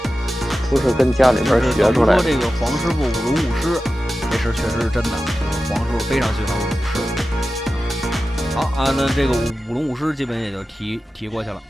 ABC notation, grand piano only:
X:1
M:4/4
L:1/16
Q:"Swing 16ths" 1/4=126
K:Bbm
V:1 name="Grand piano"
[B,,B,=DFAB]2 z [B,,B,DFAB]2 z [E,B,_DEAB]2 z2 [E,B,DEAB] z2 [E,B,DEAB] z2 | [B,,B,DFAB]2 z [B,,B,DFAB]2 z [B,,B,DFAB]2 z2 [B,,B,DFAB] z2 [B,,B,DFAB] z2 | [B,,B,=DFAB]2 z [B,,B,DFAB]2 z [E,B,_DEAB]2 z2 [E,B,DEAB] z2 [E,B,DEAB] z2 | [B,,B,DFAB]2 z [B,,B,DFAB]2 z [B,,B,DFAB]2 z2 [B,,B,DFAB] z2 [B,,B,DFAB] z2 |
[B,,B,=DFAB]2 z [B,,B,DFAB]2 z [E,B,_DEAB]2 z2 [E,B,DEAB] z2 [E,B,DEAB] z2 |]